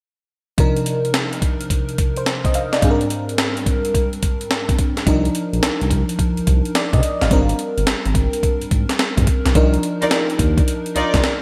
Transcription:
0.58 C3 F3 D4 D#4 A#4, kick, closed hi-hat
0.77 closed hi-hat
0.86 closed hi-hat
1.05 closed hi-hat
1.14 snare, closed hi-hat
1.33 closed hi-hat
1.42 kick, closed hi-hat
1.61 closed hi-hat
1.70 kick, closed hi-hat
1.89 closed hi-hat
1.98 kick, closed hi-hat
2.16 C5, closed hi-hat
2.26 snare, closed hi-hat
2.45 D#5, kick, closed hi-hat
2.54 F5, closed hi-hat
2.73 D5, snare, closed hi-hat
2.82 G#2 G3 C4 D4 G#4, kick, closed hi-hat
2.91 A#4
3.01 closed hi-hat
3.10 closed hi-hat
3.29 closed hi-hat
3.38 snare, closed hi-hat
3.57 closed hi-hat
3.66 kick, closed hi-hat
3.85 closed hi-hat
3.94 kick, closed hi-hat
4.13 closed hi-hat
4.23 kick, closed hi-hat
4.41 closed hi-hat
4.51 snare, closed hi-hat
4.69 kick, closed hi-hat
4.79 kick, closed hi-hat
4.97 snare, closed hi-hat
5.06 C2 F3 D4 D#4 A#4, kick, closed hi-hat
5.25 closed hi-hat
5.35 closed hi-hat
5.53 A#1, closed hi-hat
5.63 C2, snare, closed hi-hat
5.81 C2, closed hi-hat
5.91 kick, closed hi-hat
6.09 closed hi-hat
6.19 kick, closed hi-hat
6.37 C2, closed hi-hat
6.47 C2, kick, closed hi-hat
6.65 closed hi-hat
6.75 D5, snare, closed hi-hat
6.93 C3 D#5, kick, closed hi-hat
7.03 closed hi-hat
7.21 G1 F5, snare, closed hi-hat
7.30 G#1 G3 C4 D4 A#4, kick, closed hi-hat
7.49 closed hi-hat
7.59 closed hi-hat
7.78 G1, closed hi-hat
7.87 G#1, snare, closed hi-hat
8.05 G#1, closed hi-hat
8.15 kick, closed hi-hat
8.33 closed hi-hat
8.43 kick, closed hi-hat
8.62 G#1, closed hi-hat
8.71 G#1, kick, closed hi-hat
8.89 snare, closed hi-hat
8.99 snare, closed hi-hat
9.17 G#2, kick, closed hi-hat
9.27 kick, closed hi-hat
9.46 B1, snare, closed hi-hat
9.55 C2 F3 D4 D#4 A#4, kick, closed hi-hat
9.74 closed hi-hat
9.83 closed hi-hat
10.01 D#2 D#4 F4 A#4 D5, closed hi-hat
10.11 snare, closed hi-hat
10.30 closed hi-hat
10.39 D#2, kick, closed hi-hat
10.58 kick, closed hi-hat
10.68 closed hi-hat
10.86 closed hi-hat
10.95 C2 D#4 F4 A#4 D5, closed hi-hat
11.14 C2, kick, snare, closed hi-hat
11.24 snare, closed hi-hat

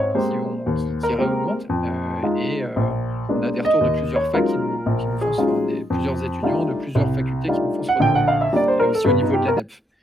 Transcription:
0.00 C#5
0.14 G#3 A#3 C4 G4 C5
0.66 D#2
1.03 A#4
1.18 G#3 A#3 C4 G4
1.69 F2
2.23 G#3 D#4 F4
2.76 A#1
3.29 G#3 A#3 B3 D4
3.65 D#5
3.81 D#2
4.16 C#5
4.33 F#3 G#3 C#4 D#4 F4 A#4
4.86 A#1
5.21 G#4
5.38 F#3 G#3 C#4 D#4 F4
5.90 F2
6.43 G3 A3 D4 D#4 F4
6.95 C2
7.48 G3 A3 D4 D#4 F4
7.89 F#5
8.00 A#1 D3 G5
8.15 F#5
8.28 F5
8.41 E5
8.53 G3 A#3 D4 D5
8.68 C5
8.80 A#4
8.95 A4
9.05 G2 B3 B4
9.22 D#4
9.33 G4
9.48 A#4
9.57 G3

